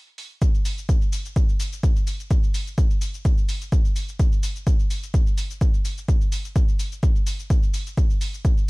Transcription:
0.18 open hi-hat medium
0.42 kick loud
0.42 shaker soft
0.54 shaker soft
0.65 open hi-hat medium
0.65 shaker medium
0.78 shaker soft
0.89 kick loud
0.89 shaker soft
1.02 shaker soft
1.13 open hi-hat medium
1.13 shaker medium
1.25 shaker soft
1.36 kick loud
1.36 shaker soft
1.49 shaker soft
1.60 open hi-hat medium
1.60 shaker medium
1.73 shaker soft
1.83 kick loud
1.83 shaker soft
1.96 shaker soft
2.07 open hi-hat medium
2.07 shaker medium
2.20 shaker soft
2.31 kick loud
2.31 shaker soft
2.43 shaker soft
2.54 open hi-hat medium
2.54 shaker medium
2.67 shaker soft
2.78 kick loud
2.78 shaker soft
2.91 shaker soft
3.01 open hi-hat medium
3.01 shaker medium
3.14 shaker soft
3.25 kick loud
3.25 shaker soft
3.38 shaker soft
3.49 open hi-hat medium
3.49 shaker medium
3.61 shaker soft
3.72 kick loud
3.72 shaker soft
3.85 shaker soft
3.96 open hi-hat medium
3.96 shaker medium
4.09 shaker soft
4.19 kick loud
4.19 shaker soft
4.32 shaker soft
4.43 open hi-hat medium
4.43 shaker medium
4.56 shaker soft
4.67 kick loud
4.67 shaker soft
4.80 shaker soft
4.90 open hi-hat medium
4.90 shaker medium
5.03 shaker soft
5.14 kick loud
5.14 shaker soft
5.27 shaker soft
5.38 open hi-hat medium
5.38 shaker medium
5.50 shaker soft
5.61 kick loud
5.61 shaker soft
5.74 shaker soft
5.85 open hi-hat medium
5.85 shaker medium
5.98 shaker soft
6.08 kick loud
6.08 shaker soft
6.21 shaker soft
6.32 open hi-hat medium
6.32 shaker medium
6.45 shaker soft
6.56 kick loud
6.56 shaker soft
6.68 shaker soft
6.79 open hi-hat medium
6.79 shaker medium
6.92 shaker soft
7.03 kick loud
7.03 shaker soft
7.16 shaker soft
7.27 open hi-hat medium
7.27 shaker medium
7.39 shaker soft
7.50 kick loud
7.50 shaker soft
7.63 shaker soft
7.74 open hi-hat medium
7.74 shaker medium
7.87 shaker soft
7.97 kick loud
7.97 shaker soft
8.10 shaker soft
8.21 open hi-hat medium
8.21 shaker medium
8.34 shaker soft
8.45 kick loud
8.45 shaker soft
8.58 shaker soft

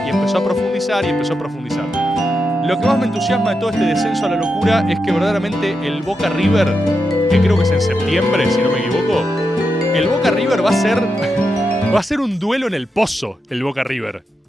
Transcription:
0.00 0.53 B3 medium
0.00 0.54 F4 medium
0.00 0.54 A4 medium
0.12 0.99 G3 medium
0.12 0.35 D5 medium
0.37 1.22 B4 medium
0.56 0.98 B3 soft
0.56 0.98 F4 soft
0.56 0.98 A4 soft
1.02 1.90 D3 medium
1.02 1.47 B3 medium
1.02 1.47 F4 medium
1.02 1.47 A4 medium
1.70 2.15 E3 medium
1.70 2.15 B3 medium
1.70 2.16 D4 medium
1.93 2.80 C3 medium
1.93 2.16 G5 loud
2.16 2.79 E3 medium
2.16 2.79 B3 medium
2.16 2.80 D4 medium
2.16 2.86 F5 medium
2.83 3.70 A2 medium
2.83 3.24 G3 medium
2.83 3.24 C#4 medium
2.83 3.24 E4 medium
2.83 3.14 E5 medium
3.16 3.45 F5 medium
3.28 3.71 G3 medium
3.28 3.71 C#4 soft
3.28 3.71 E4 medium
3.45 3.75 E5 medium
3.73 4.60 D3 medium
3.73 3.86 A3 medium
3.73 3.86 C4 medium
3.73 3.86 F4 medium
3.77 3.97 F5 medium
3.94 4.58 A3 medium
3.94 4.59 C4 medium
3.94 4.59 F4 medium
3.99 4.20 G5 medium
4.21 4.42 F5 medium
4.43 5.27 G5 medium
4.61 5.50 G2 medium
4.61 4.91 F3 soft
4.61 4.91 B3 medium
4.61 4.91 D4 medium
5.08 5.51 F3 soft
5.08 5.51 B3 medium
5.08 5.51 D4 medium
5.52 6.40 C3 medium
5.52 5.97 E3 medium
5.52 5.97 B3 medium
5.52 5.97 D4 medium
5.52 7.30 E4 medium
5.52 7.30 B4 medium
5.52 7.30 D5 medium
6.19 6.83 E3 medium
6.19 6.83 B3 medium
6.19 6.84 D4 medium
6.43 7.30 G2 medium
6.67 6.88 D5 medium
6.86 7.28 E3 medium
6.86 7.28 B3 soft
6.86 7.28 D4 medium
6.86 7.10 C5 medium
7.11 7.32 B4 medium
7.30 8.19 F#2 medium
7.30 7.76 E3 medium
7.30 7.76 A3 medium
7.30 8.21 A3 medium
7.30 7.77 C4 medium
7.30 8.21 E4 medium
7.30 8.21 F#4 medium
7.30 9.10 C6 medium
7.34 7.55 A4 medium
7.56 7.77 B4 medium
7.81 7.93 A4 medium
7.96 8.41 D#3 medium
7.96 8.41 C4 medium
7.96 8.09 G#4 medium
8.00 8.41 A3 medium
8.12 8.24 B4 medium
8.21 9.09 B2 medium
8.21 9.11 D#4 medium
8.21 9.11 A4 medium
8.21 10.89 B4 medium
8.26 8.46 C5 medium
8.44 8.86 D#3 medium
8.44 8.86 A3 medium
8.44 8.86 C4 medium
8.44 8.68 B4 medium
8.70 8.90 A#4 medium
8.90 9.55 B3 medium
8.90 9.56 D4 medium
8.90 9.56 G4 medium
8.90 9.13 A4 medium
9.11 10.00 E3 medium
9.11 10.89 E4 medium
9.11 11.98 G4 medium
9.11 10.89 D5 medium
9.17 9.36 G4 medium
9.38 9.58 A4 medium
9.57 10.01 B3 soft
9.57 10.02 D4 medium
9.57 10.02 G4 medium
9.61 9.81 A#4 medium
9.81 10.02 C5 loud
10.03 10.90 B2 medium
10.03 10.25 B4 medium
10.24 10.65 B3 medium
10.24 10.66 D4 medium
10.24 10.66 G4 medium
10.24 10.47 C5 medium
10.50 10.70 D5 medium
10.69 11.33 G3 medium
10.69 11.33 C#4 medium
10.69 11.34 F4 medium
10.69 10.92 E5 loud
10.91 11.80 A2 medium
10.91 11.98 A3 medium
10.91 11.98 F4 medium
10.91 11.98 C#5 medium
10.95 11.15 D#5 medium
11.18 11.38 C#5 medium
11.37 11.98 G3 soft
11.37 11.98 C#4 soft
11.37 11.98 F4 medium
11.41 11.53 D#5 medium
11.56 11.68 F5 medium
11.71 11.83 D#5 medium
11.81 11.98 A2 medium
11.86 11.98 C#5 medium

